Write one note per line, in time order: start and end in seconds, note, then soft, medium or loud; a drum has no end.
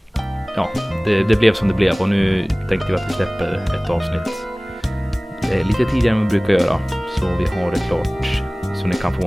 0.14 0.41 C2 medium
0.14 2.45 A#3 medium
0.14 2.46 D4 soft
0.14 2.46 E4 medium
0.14 kick medium
0.14 closed hi-hat soft
0.19 0.46 G5 medium
0.48 0.62 D#5 medium
0.64 0.76 C5 medium
0.74 0.88 C3 medium
0.74 0.91 D#5 medium
0.74 snare medium
0.74 closed hi-hat medium
0.89 1.02 E2 medium
0.89 1.04 C5 medium
1.07 2.19 C5 medium
1.19 1.31 A2 medium
1.33 kick medium
1.33 closed hi-hat medium
1.47 muted fingered electric bass stroke soft
1.61 1.86 A#1 medium
1.92 snare medium
1.92 closed hi-hat soft
2.20 2.33 A1 medium
2.49 3.38 G1 medium
2.49 4.79 A3 medium
2.49 4.80 B3 medium
2.49 4.81 F4 medium
2.49 kick loud
2.49 closed hi-hat medium
2.81 2.95 D#5 medium
2.96 3.09 F5 medium
2.96 snare soft
3.09 snare loud
3.09 closed hi-hat medium
3.13 3.25 D#5 medium
3.26 3.41 D#5 medium
3.41 3.56 F5 medium
3.52 3.64 G2 medium
3.52 3.68 D#5 medium
3.66 3.92 G1 medium
3.66 3.85 D#5 medium
3.66 kick medium
3.66 closed hi-hat soft
3.85 3.97 F5 medium
3.96 4.21 E2 medium
4.00 4.26 D#5 medium
4.25 4.55 B4 medium
4.25 snare medium
4.25 closed hi-hat soft
4.69 muted fingered electric bass stroke soft
4.83 5.08 C2 loud
4.83 9.23 A#3 medium
4.83 9.23 D#4 medium
4.83 9.23 E4 medium
4.83 kick loud
4.83 closed hi-hat medium
5.13 kick medium
5.13 closed hi-hat medium
5.42 5.80 A#1 medium
5.42 5.60 G4 medium
5.42 snare loud
5.42 closed hi-hat medium
5.60 5.72 A#4 medium
5.72 6.86 C5 medium
5.72 kick medium
5.72 closed hi-hat medium
5.86 6.11 C2 medium
5.86 snare soft
6.01 kick medium
6.01 closed hi-hat medium
6.29 6.54 G2 medium
6.29 closed hi-hat medium
6.59 snare medium
6.59 closed hi-hat medium
6.73 6.98 C2 medium
6.89 7.18 A#4 medium
6.89 closed hi-hat medium
7.17 7.42 C2 loud
7.17 kick loud
7.17 closed hi-hat medium
7.22 7.48 C5 medium
7.46 kick medium
7.46 closed hi-hat medium
7.52 7.77 G4 medium
7.75 8.13 A#1 medium
7.75 snare loud
7.75 closed hi-hat medium
7.81 9.23 G4 medium
8.05 kick medium
8.05 closed hi-hat medium
8.19 8.44 C2 medium
8.19 snare soft
8.34 kick loud
8.34 closed hi-hat medium
8.63 8.87 G2 medium
8.63 closed hi-hat medium
8.93 snare medium
8.93 closed hi-hat medium
9.07 9.23 C2 medium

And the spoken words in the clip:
Ja, det, det blev som det blev och nu tänkte vi att vi släpper ett avsnitt eh, lite tidigare än vi brukar göra. Så vi har det klart så ni kan få